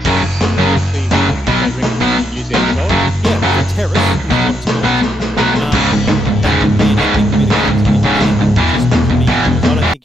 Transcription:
<<
  \new Staff \with { instrumentName = "Distorted electric guitar" } { \clef bass \time 4/4 \key cis \minor \tempo 4 = 169 <fis, cis fis>8 r4 <fis, cis fis>8 r4 <fis, cis fis>8 r8 | <b, fis b>8 r4 <b, fis b>8 r4 <b, fis b>8 r8 | <fis, cis fis>8 r4 <fis, cis fis>8 r4 <fis, cis fis>8 r8 | <b, fis b>8 r4 <b, fis b>8 r4 <b, fis b>8 r8 |
<cis, gis, cis>8 <cis, gis,>8 <cis, gis,>8 <cis, gis,>8 <cis, gis, cis>8 <cis, gis,>8 <cis, gis,>8 <cis, gis, cis>8 | <cis, gis,>8 <cis, gis,>8 <cis, gis, cis>8 <cis, gis,>8 <cis, gis,>8 <cis, gis, cis>8 <cis, gis,>8 <cis, gis,>8 | <e, b, e>8 <e, b,>8 <e, b,>8 <e, b,>8 <e, b, e>8 <e, b,>8 <e, b,>8 <e, b, e>8 | }
  \new Staff \with { instrumentName = "Distorted electric guitar" } { \clef bass \time 4/4 \key cis \minor <fis, cis fis>8 r4 <fis, cis fis>8 r4 <fis, cis fis>8 r8 | <b, fis b>8 r4 <b, fis b>8 r4 <b, fis b>8 r8 | <fis, cis fis>8 r4 <fis, cis fis>8 r4 <fis, cis fis>8 r8 | <b, fis b>8 r4 <b, fis b>8 r4 <b, fis b>8 r8 |
<cis, gis, cis>8 <cis, gis,>8 <cis, gis,>8 <cis, gis,>8 <cis, gis, cis>8 <cis, gis,>8 <cis, gis,>8 <cis, gis, cis>8 | <cis, gis,>8 <cis, gis,>8 <cis, gis, cis>8 <cis, gis,>8 <cis, gis,>8 <cis, gis, cis>8 <cis, gis,>8 <cis, gis,>8 | <e, b, e>8 <e, b,>8 <e, b,>8 <e, b,>8 <e, b, e>8 <e, b,>8 <e, b,>8 <e, b, e>8 | }
  \new Staff \with { instrumentName = "Picked electric bass" } { \clef bass \time 4/4 \key cis \minor fis,,8 fis,,8 fis,,8 fis,,8 fis,,4 fis,,8 cis,8 | b,,8 b,,8 b,,8 b,,8 b,,8 b,,8 b,,8 e,,8 | fis,,8 fis,,8 fis,,8 fis,,8 fis,,4 fis,,8 cis,8 | b,,8 b,,8 b,,8 b,,8 b,,8 b,,8 b,,8 b,,8 |
cis,,8 gis,,8 cis,,8 cis,,8 e,,8 cis,,8 cis,,4 | cis,,8 cis,,8 cis,,8 cis,,8 cis,,4 cis,,8 cis,,8 | e,,8 b,,8 e,,8 e,,8 gis,,8 e,,8 e,,4 | }
  \new DrumStaff \with { instrumentName = "Drums" } \drummode { \time 4/4 <cymc bd>8 hho8 <hho sn>8 hho8 hho8 hho8 <hho sn>8 hho8 | <hho bd>8 hho8 <hho sn>8 hho8 hho8 hho8 <hho sn>8 hho8 | <hho bd>8 hho8 <hho sn>8 hho8 hho8 hho8 <hho sn>8 hho8 | <hho bd>8 hho8 <hho sn>8 hho8 sn8 sn8 sn8 sn8 |
<cymc bd>4 <hho sn>8 bd8 <hho bd>8 bd8 <hho sn>4 | <hho bd>4 <hho sn>8 bd8 <hho bd>8 bd8 <hho sn>4 | <hho bd>4 <hho sn>8 bd8 <hho bd>8 bd8 <hho sn>4 | }
>>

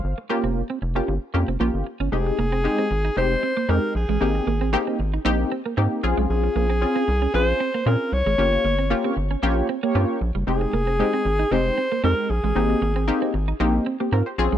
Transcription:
<<
  \new Staff \with { instrumentName = "Alto saxophone" } { \time 4/4 \key f \minor \tempo 4 = 115 r1 | aes'2 c''4 bes'8 aes'8~ | aes'4. r2 r8 | aes'2 c''4 bes'8 des''8~ |
des''4. r2 r8 | aes'2 c''4 bes'8 aes'8~ | aes'4. r2 r8 | }
  \new Staff \with { instrumentName = "Analog polysynth" } { \time 4/4 \key f \minor r1 | r1 | r1 | r1 |
r4 r16 <bes g' des''>16 r8 <bes g' des''>16 <bes g' des''>16 r16 <bes g' des''>8. r8 | r1 | r1 | }
  \new Staff \with { instrumentName = "Analog polysynth" } { \time 4/4 \key f \minor << { <c'' f''>16 r2. r8. | r1 | r1 | r1 |
r1 | r1 | r2 r8. <c' g'>16 <f' bes'>16 <g' c''>8 r16 | } \\ { r8 <bes des' f' g'>8 r8. <bes des' f' g'>16 r8 <bes des' f' g'>16 r16 <bes des' f' g'>8 r8 | <aes c' ees' g'>8 r8 <aes c' ees' g'>8 r8 <aes c' ees' g'>8 r8 <aes c' ees' g'>8 r8 | <bes c' ees' g'>8 r8 <bes c' ees' g'>8 r8 <bes c' ees' g'>8 r8 <bes c' ees' g'>8 <c' des' f' aes'>8~ | <c' des' f' aes'>8. r16 <c' des' f' aes'>8 r8 <c' des' f' aes'>8 r8 <c' des' f' aes'>8 r8 |
<bes des' f' g'>8 r8 <bes des' f' g'>8 r8 <bes des' f' g'>8 r8 <bes des' f' g'>8 r8 | <aes c' ees' g'>8 r8 <aes c' ees' g'>8 r8 <aes c' ees' g'>8 r8 <aes c' ees' g'>8 r8 | <bes c' ees' g'>8 r8 <bes c' ees' g'>8 r8 <bes c' ees' g'>8 r4 <c' des' f' aes'>8 | } >> }
  \new Staff \with { instrumentName = "Clean electric guitar" } { \time 4/4 \key f \minor r8 bes16 c'16 r16 c'16 r16 des'16 r8 des'16 c'16 bes16 r8 des'16 | r8 bes16 c'16 r16 c'16 r16 ees'16 r8 c'16 bes16 c'16 r8 aes16 | r8 bes16 c'16 r16 c'16 r16 ees'16 r8 c'16 bes16 c'16 r8 aes16 | r8 bes16 c'16 r16 c'16 r16 des'16 r8 c'16 bes16 c'16 r8 aes16 |
r8 bes16 c'16 r16 c'16 r16 des'16 r8 c'16 bes16 c'16 r8 g16 | r8 bes16 c'16 r16 c'16 r16 ees'16 r8 c'16 bes16 c'16 r8 aes16 | r8 bes16 c'16 r16 c'16 r16 ees'16 r8 c'16 bes16 c'16 r8 aes16 | }
  \new Staff \with { instrumentName = "Analog synth bass" } { \clef bass \time 4/4 \key f \minor g,,16 r8 f,,8 r16 f,,8 g,,16 r16 f,16 f,,16 bes,,16 g,,16 r16 g,,16 | f,,8 f,,8. r16 aes,,8 f,,8 r8 f,16 r16 bes,,16 a,,16 | aes,,8 aes,,8. r16 aes,,8 bes,,8 r8 aes,16 r16 bes,,16 b,,16 | bes,,8 bes,,8. r16 c,8 bes,,8 r8 bes,16 r16 c,16 aes,,16 |
g,,8 g,,8. r16 g,,8 bes,,8 r8 g,16 r16 bes,,16 ges,,16 | f,,8 f,,8. r16 aes,,8 f,,8 r8 f,16 r16 bes,,16 a,,16 | aes,,8 aes,,8. r16 aes,,8 bes,,8 r8 aes,16 r16 bes,,16 b,,16 | }
>>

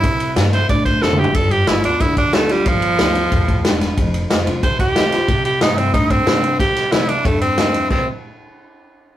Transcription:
<<
  \new Staff \with { instrumentName = "Tenor saxophone" } { \time 4/4 \key c \mixolydian \tempo 4 = 183 e'4 r8 c''8 d''8 c''8 a'8 g'8 | a'8 g'8 e'8 d'8 e'8 d'8 a8 g8 | f2. r4 | r2 c''8 g'4.~ |
g'8 g'8 ees'8 c'8 ees'8 c'4. | g'4 e'8 d'8 a8 c'4. | c'8 r2. r8 | }
  \new Staff \with { instrumentName = "Steel-string acoustic guitar" } { \time 4/4 \key c \mixolydian << { r4 <e bes c' e'>8 <c' e'>8 r4 <e bes c' e'>8 <c' e'>8 | r4 <g b f'>8 <b f'>8 r4 <g b f'>8 <b f'>8 | r4 <g b f'>8 <b f'>8 r2 | r4 <ees a c' f'>8 <c' f'>8 r4 <ees a c' f'>8 <c' f'>8 |
r4 <e bes c' e'>8 <c' e'>8 r4 <e bes c' e'>8 <c' e'>8 | r4 <e bes c' e'>8 <c' e'>8 r4 <e bes c' e'>8 <c' e'>8 | <c e bes c' e'>8 r2. r8 | } \\ { c2 g,2 | g2 d2 | g2 a,4 g,4 | f,2 c2 |
c2 g,2 | c2 g,2 | r1 | } >> }
  \new Staff \with { instrumentName = "Upright bass" } { \clef bass \time 4/4 \key c \mixolydian c,4 g,4 a,4 f,,4 | g,,4 g,,8 d,8 f,4 d,4 | g,,4 d,4 e,4 e,,4 | f,,4 f,,8 c,8 ees,4 c,4 |
c,4 g,4 a,4 c4 | c,4 c,4 e,4 e,4 | c,8 r2. r8 | }
  \new DrumStaff \with { instrumentName = "Drums" } \drummode { \time 4/4 <bd cymr>8 cymr8 <cymr sn>8 cymr8 <bd cymr>8 <bd cymr>8 \tuplet 3/2 { sn8 toml8 tomfh8 } | <bd cymr>8 cymr8 <cymr sn>8 cymr8 <bd cymr>8 <bd cymr>8 <cymr sn>8 <cymr sn>8 | <bd cymr>8 cymr8 <cymr sn>8 cymr8 <bd cymr>8 <bd cymr>8 <cymr sn>8 <cymr sn>8 | <bd cymr>8 cymr8 <cymr sn>8 cymr8 <bd cymr>8 <bd cymr>8 <cymr sn>8 <cymr sn>8 |
<bd cymr>8 cymr8 <cymr sn>8 cymr8 <bd cymr>8 <bd cymr>8 <cymr sn>8 cymr8 | <bd cymr sn>8 <cymr sn>8 <cymr sn>8 cymr8 <bd cymr>8 cymr8 <cymr sn>8 cymr8 | <cymc bd>4 r4 r4 r4 | }
>>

